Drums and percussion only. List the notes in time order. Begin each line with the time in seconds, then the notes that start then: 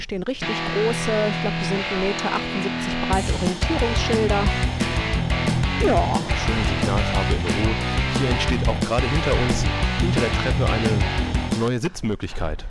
3.13 kick, crash
3.29 kick, crash
3.46 snare, crash
3.63 kick, crash
3.79 kick, crash
3.96 kick, crash
4.12 snare, crash
4.29 kick, crash
4.46 kick, crash
4.63 kick, crash
4.80 snare, crash
4.97 kick, crash
5.13 kick, crash
5.30 kick, crash
5.47 snare, crash
5.63 kick, crash
5.80 kick, crash
5.97 kick, crash
6.14 snare, crash
6.31 kick, crash
6.48 kick, crash
6.64 kick, crash
6.82 snare, crash
6.98 kick, crash
7.15 kick, crash
7.31 kick, crash
7.49 snare, crash
7.64 kick, crash
7.81 crash
7.98 kick, crash
8.15 snare, crash
8.31 kick, crash
8.48 kick, crash
8.65 kick, crash
8.81 snare, crash
8.98 kick, crash
9.15 kick, crash
9.32 kick, crash
9.49 snare, crash
9.66 kick, crash
9.82 kick, crash
10.00 kick, crash
10.17 snare, crash
10.34 kick, crash
10.51 kick, crash
10.67 kick, crash
10.85 snare, crash
11.01 kick, crash
11.18 kick, crash
11.35 kick, crash
11.51 snare, crash